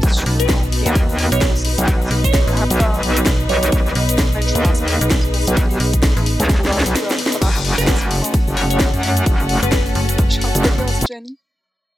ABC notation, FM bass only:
X:1
M:4/4
L:1/16
Q:"Swing 16ths" 1/4=130
K:F#dor
V:1 name="FM bass" clef=bass
z2 B,,,2 B,,,3 z4 B,,,4 z | z2 B,,,3 A,,,2 z4 z B,,,2 z2 | z2 B,,,2 B,,,3 z4 B,,,4 z | z2 B,,,3 A,,,2 z8 z |
z16 | z3 F,,,3 F,,,2 F,,,3 z2 F,,,2 z |]